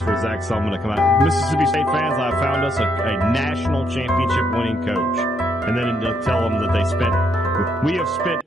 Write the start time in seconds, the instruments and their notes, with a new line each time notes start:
Already playing: harmonium E2 B2, santur F4 G4 B4 D5
0.07 santur A4, tabla na, tabla ge
0.53 tabla na, tabla ge
0.75 tabla te
0.86 tabla ge
0.97 santur G4, tabla na, tabla ge
1.19 santur G4, tabla ge
1.42 tabla na
1.87 santur C5, tabla tin
2.09 santur D5, tabla na
2.31 santur E5, tabla na, tabla ge
2.54 santur F5
2.76 santur E5, tabla na, tabla ge
2.99 santur D5, tabla te
3.21 harmonium E2 B2, santur E5, tabla na, tabla ge
3.65 tabla na, tabla ge
3.87 tabla te
3.98 tabla ge
4.08 santur C5, tabla na, tabla ge
4.29 santur B4, tabla ge
4.53 tabla na
4.96 santur C5, tabla tin
5.17 santur D5, tabla na
5.39 santur E5, tabla na, tabla ge
5.62 santur F5, tabla ge
5.82 santur E5, tabla te
5.94 tabla te
6.05 santur D5, tabla ke
6.15 tabla te
6.26 santur E5, tabla na, tabla ge
6.33 santur E5
6.39 santur E5
6.46 santur E5
6.53 santur E5
6.59 santur E5
6.65 santur E5
6.69 santur E5, tabla na, tabla ge
6.79 santur E5
6.91 santur D5, tabla te
7.02 santur C5, tabla ge
7.12 santur B4, tabla na, tabla ge
7.34 santur A4, tabla te
7.44 santur C5, tabla ge
7.55 santur B4, tabla te
7.67 santur E5
7.77 tabla te
7.98 santur C5, tabla tin
8.19 santur D5, tabla na